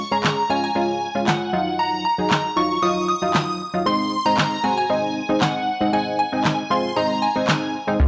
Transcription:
0.12 0.42 G#3 medium
0.12 0.42 C#4 medium
0.12 0.42 G#4 medium
0.12 0.51 A#5 medium
0.24 snare medium
0.24 clap loud
0.50 0.71 G#3 medium
0.50 0.71 C#4 medium
0.50 0.71 F4 medium
0.50 0.56 G#5 medium
0.64 1.24 G#5 medium
0.75 1.07 G#3 medium
0.75 1.07 C#4 medium
0.75 1.07 F4 medium
1.15 1.53 G#3 medium
1.15 1.53 C#4 medium
1.15 1.52 F4 medium
1.27 1.81 F#5 medium
1.27 snare medium
1.27 clap loud
1.53 2.05 F#3 medium
1.53 2.05 D#4 medium
1.53 2.05 F4 medium
1.79 2.04 A#5 loud
2.05 2.53 A#5 medium
2.18 2.49 F#3 medium
2.18 2.49 D#4 medium
2.18 2.49 G#4 medium
2.31 snare medium
2.31 clap loud
2.56 2.77 F#3 medium
2.56 2.78 D#4 medium
2.56 2.78 F4 medium
2.56 2.83 C#6 loud
2.82 3.14 F#3 medium
2.82 3.14 D#4 medium
2.82 3.14 F4 medium
2.82 3.07 D#6 loud
3.08 3.57 D#6 medium
3.22 3.62 F#3 medium
3.22 3.63 D#4 medium
3.22 3.63 F4 medium
3.34 snare medium
3.34 clap loud
3.74 3.83 F#3 medium
3.74 3.84 D#4 medium
3.74 3.84 F4 medium
3.86 4.17 G#3 medium
3.86 4.17 C4 medium
3.86 4.17 D#4 medium
3.86 4.27 C6 loud
4.25 4.56 G#3 medium
4.25 4.56 C4 medium
4.25 4.56 D#4 medium
4.25 4.61 A#5 loud
4.38 snare medium
4.38 clap loud
4.64 4.84 G#3 medium
4.64 4.85 C4 medium
4.64 4.85 F#4 medium
4.64 4.76 G#5 medium
4.77 5.43 G#5 medium
4.89 5.21 G#3 medium
4.89 5.21 C4 medium
4.89 5.21 D#4 medium
5.29 5.69 G#3 medium
5.29 5.69 C4 medium
5.29 5.70 D#4 medium
5.41 5.95 F#5 medium
5.41 snare loud
5.41 clap loud
5.81 5.90 G#3 medium
5.81 5.90 C4 medium
5.81 5.91 D#4 medium
5.93 6.24 G#3 medium
5.93 6.24 C4 medium
5.93 6.24 D#4 medium
5.93 6.05 G#5 medium
6.19 6.72 G#5 medium
6.32 6.63 G#3 medium
6.32 6.63 C4 medium
6.32 6.63 D#4 medium
6.44 snare medium
6.44 clap loud
6.70 6.91 G#3 medium
6.70 6.91 C4 medium
6.70 6.91 F4 medium
6.70 6.95 C6 medium
6.96 7.27 G#3 medium
6.96 7.27 C4 medium
6.96 7.28 D#4 medium
6.96 7.23 A#5 medium
7.22 7.70 G#5 medium
7.36 7.76 G#3 medium
7.36 7.76 C4 medium
7.36 7.76 D#4 medium
7.48 snare loud
7.48 clap loud
7.87 7.97 G#3 medium
7.87 7.97 C4 medium
7.87 7.97 D#4 loud
8.00 8.08 C#2 loud
8.00 8.08 G#3 medium
8.00 8.08 C#4 medium
8.00 8.08 F4 loud

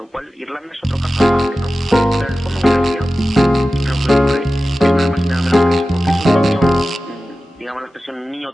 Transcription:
0.84 1.42 F1 medium
0.84 long guiro medium
1.20 1.45 C4 medium
1.20 1.46 F4 medium
1.20 1.46 G#4 medium
1.20 high conga medium
1.20 short guiro medium
1.39 short guiro medium
1.56 1.85 F1 medium
1.56 long guiro medium
1.91 2.21 G#1 medium
1.91 2.17 C4 medium
1.91 2.17 F4 medium
1.91 2.18 A#4 medium
1.91 high conga medium
1.91 short guiro medium
2.11 short guiro medium
2.28 2.86 F1 medium
2.28 long guiro medium
2.63 2.89 C4 medium
2.63 2.89 F4 medium
2.63 2.90 G#4 loud
2.63 high conga medium
2.63 short guiro medium
2.84 short guiro medium
3.00 3.29 F1 medium
3.00 long guiro medium
3.18 high conga medium
3.36 3.66 C2 medium
3.36 3.62 C4 medium
3.36 3.62 F4 medium
3.36 3.62 G#4 medium
3.36 high conga medium
3.36 low conga medium
3.36 short guiro medium
3.54 short guiro medium
3.73 4.31 C#2 loud
3.73 long guiro medium
4.08 4.34 C#4 medium
4.08 4.34 F4 medium
4.08 4.34 G#4 loud
4.08 high conga medium
4.08 short guiro medium
4.27 short guiro medium
4.45 4.74 C#2 medium
4.45 long guiro medium
4.81 5.10 F2 medium
4.81 5.06 C#4 medium
4.81 5.06 F4 medium
4.81 5.06 G#4 medium
4.81 high conga medium
4.81 short guiro medium
4.99 short guiro medium
5.17 5.75 F2 loud
5.17 long guiro medium
5.52 5.78 C4 medium
5.52 5.78 F4 medium
5.52 5.78 G#4 loud
5.52 high conga loud
5.52 short guiro medium
5.71 short guiro medium
5.89 6.18 F2 medium
5.89 long guiro medium
6.07 6.24 G5 medium
6.07 low conga medium
6.25 6.54 G#2 medium
6.25 6.51 C4 medium
6.25 6.51 F4 medium
6.25 6.51 G#4 medium
6.25 6.34 D#5 medium
6.25 low conga medium
6.25 short guiro medium
6.35 6.60 C#5 medium
6.43 low conga medium
6.43 short guiro medium
6.61 6.78 F1 medium
6.61 6.78 C4 medium
6.61 6.78 F4 medium
6.61 6.78 G#4 medium
6.61 low conga medium
6.61 long guiro medium

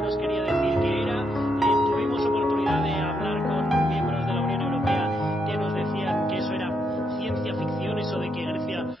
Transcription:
0.00 0.47 B1 soft
0.00 0.53 B2 soft
0.00 0.52 G#3 soft
0.00 0.24 D#4 soft
0.00 0.52 G#4 soft
0.00 0.50 D#5 medium
0.24 0.50 D#4 soft
0.48 2.63 C#2 medium
0.48 1.62 E5 medium
0.76 1.22 G#2 soft
1.06 1.52 G#3 soft
1.35 1.80 C#4 soft
1.62 2.07 G#4 soft
1.62 2.66 A#5 medium
1.92 2.33 C#4 soft
2.17 2.57 G#4 soft
2.43 2.67 C#4 soft
2.66 3.70 D#2 medium
2.66 3.72 G#5 medium
2.93 3.34 D#3 soft
3.19 3.62 G#3 soft
3.45 3.72 B3 soft
3.71 4.86 D#2 medium
3.71 4.85 G5 medium
4.00 4.47 A#2 soft
4.30 4.77 A#3 soft
4.61 4.90 C#4 soft
4.83 7.20 G#2 soft
4.87 6.07 G5 medium
5.20 5.67 D#3 soft
5.49 5.97 G#3 soft
5.77 6.26 B3 soft
6.07 6.57 D#4 soft
6.07 8.45 G#5 medium
6.39 6.86 B3 soft
6.68 7.16 D#4 soft
6.98 7.45 B3 soft
7.28 8.96 G#2 soft
7.58 8.04 D#3 soft
7.86 8.34 G#3 soft
8.16 8.64 B3 soft
8.46 8.95 D#4 soft
8.78 8.96 B3 soft

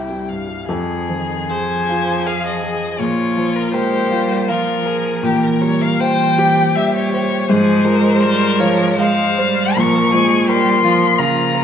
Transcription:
0.00 0.63 C2 medium
0.00 0.10 G3 medium
0.00 0.28 C4 loud
0.00 0.25 E4 medium
0.00 0.70 E4 medium
0.00 0.71 G4 medium
0.00 0.71 E5 medium
0.00 0.30 G5 medium
0.00 0.70 G5 medium
0.10 0.40 G3 medium
0.29 0.60 G2 soft
0.29 0.67 F5 medium
0.49 0.68 G3 soft
0.67 2.98 F2 medium
0.67 1.10 F3 medium
0.67 1.51 G#4 loud
1.08 1.51 D#3 medium
1.08 1.75 F3 medium
1.49 3.00 F3 loud
1.49 2.13 G#4 medium
1.49 2.28 C5 loud
1.49 2.28 G#5 loud
1.89 2.49 F4 medium
2.26 2.99 G#4 medium
2.26 2.86 F5 medium
2.26 2.45 F5 loud
2.46 3.02 D#5 loud
2.64 3.01 G#4 medium
2.99 5.20 A#2 medium
2.99 3.75 F3 medium
2.99 3.75 F4 loud
2.99 3.57 C#5 loud
3.37 3.97 F3 medium
3.56 3.72 A#4 loud
3.72 4.12 G#3 medium
3.72 4.49 G4 loud
3.72 4.34 A#4 medium
3.72 4.50 C5 loud
4.11 4.50 G3 medium
4.11 4.72 F4 medium
4.48 5.25 F3 medium
4.48 4.88 F4 medium
4.48 5.23 A#4 loud
4.48 5.08 F5 medium
4.86 5.26 G#4 medium
4.86 5.24 A#4 medium
5.23 7.44 A#2 medium
5.23 5.99 E3 medium
5.23 5.45 G4 loud
5.23 6.02 A#4 medium
5.43 5.63 A#4 loud
5.61 6.23 G3 medium
5.61 5.83 C#5 loud
5.82 6.02 F5 loud
5.99 6.76 E3 loud
5.99 6.61 C5 medium
5.99 6.40 C5 loud
5.99 6.77 G5 loud
6.38 6.98 G4 medium
6.38 7.48 G4 medium
6.75 7.48 G3 medium
6.75 6.95 E5 loud
6.75 7.35 E5 medium
6.95 7.50 C#5 loud
7.14 7.49 C5 medium
7.49 9.73 G#2 loud
7.49 7.86 F3 loud
7.49 7.86 G#4 loud
7.49 8.23 C5 loud
7.84 8.44 F3 medium
7.84 8.23 G#3 medium
7.84 8.23 A#4 loud
8.21 8.62 G3 loud
8.21 9.02 A#4 loud
8.21 8.83 C5 medium
8.21 8.61 C5 loud
8.60 8.99 F3 loud
8.60 9.23 F4 medium
8.60 8.98 C#5 loud
8.98 9.41 G#3 medium
8.98 9.75 C5 loud
8.98 9.62 F5 medium
8.98 9.80 F5 loud
9.38 9.79 G3 loud
9.38 9.76 C5 medium
9.76 11.63 A#2 loud
9.76 10.15 F3 loud
9.76 10.13 A#4 loud
9.76 10.49 C#6 loud
10.11 10.70 F3 medium
10.11 10.49 G#3 loud
10.11 10.49 G#4 loud
10.47 10.83 G3 loud
10.47 10.82 G4 loud
10.47 11.05 A#4 medium
10.47 11.20 C6 loud
10.83 11.21 F3 loud
10.83 11.18 F4 medium
10.83 11.40 F4 medium
11.18 11.63 C#3 loud
11.18 11.63 F4 medium
11.18 11.63 F5 medium
11.18 11.63 A#5 loud
11.54 11.63 A#4 medium

